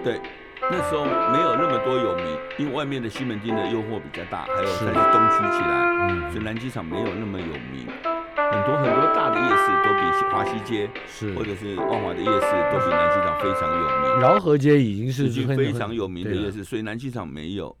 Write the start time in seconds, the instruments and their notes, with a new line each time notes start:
Already playing: upright bass D2, grand piano C3 F3 B3 E4 G4
0.24 hi-hat pedal, ride
0.57 ride
0.62 tenor saxophone C4
0.72 upright bass A1, ride
0.78 tenor saxophone D4
1.00 tenor saxophone D4
1.05 grand piano F3 A3 D4 E4, snare, ride
1.11 tenor saxophone E4
1.21 hi-hat pedal
1.53 ride
1.58 tenor saxophone C4
1.69 upright bass D2, ride
2.18 hi-hat pedal, ride
2.50 ride
2.67 upright bass A1
3.15 upright bass C2, cross-stick, hi-hat pedal, ride
3.48 grand piano D3 G3 C4 E4, ride
3.63 upright bass F1, ride
4.14 hi-hat pedal, ride
4.46 tenor saxophone C4, ride
4.61 upright bass A1, tenor saxophone D4, ride
4.94 grand piano D3 G3 C4 E4, tenor saxophone E4, snare, ride
5.11 hi-hat pedal
5.42 tenor saxophone F4, ride
5.58 upright bass D2, ride
6.09 hi-hat pedal, ride
6.41 ride
6.56 upright bass A1, ride
6.91 grand piano D3 G3 C4 E4
7.06 cross-stick, hi-hat pedal, ride
7.39 snare, ride
7.54 upright bass D2, ride
7.88 snare
8.04 tenor saxophone E4, hi-hat pedal, ride
8.35 tenor saxophone D4, muted upright bass stroke, ride
8.51 upright bass E2, ride
8.84 grand piano A3 D4 E4 G4, tenor saxophone E4, snare, ride
9.01 hi-hat pedal
9.16 upright bass G2
9.32 upright bass C#2, tenor saxophone F4, ride
9.49 upright bass A2, tenor saxophone G4, ride
9.84 tenor saxophone G4
9.97 upright bass C#2, hi-hat pedal, ride
10.30 grand piano F3 B3 E4 G4, ride
10.46 upright bass E2, ride
10.95 cross-stick, hi-hat pedal, ride
11.28 ride
11.43 upright bass D2, ride
11.77 grand piano D3 G3 C4 E4
11.93 hi-hat pedal, ride
12.25 tenor saxophone C4, ride
12.42 upright bass E2, tenor saxophone D4, ride
12.77 tenor saxophone C4
12.91 tenor saxophone D4, cross-stick, hi-hat pedal, ride
13.23 ride
13.39 upright bass D2, tenor saxophone C4, ride
13.72 snare
13.89 hi-hat pedal, ride
14.20 muted upright bass stroke, ride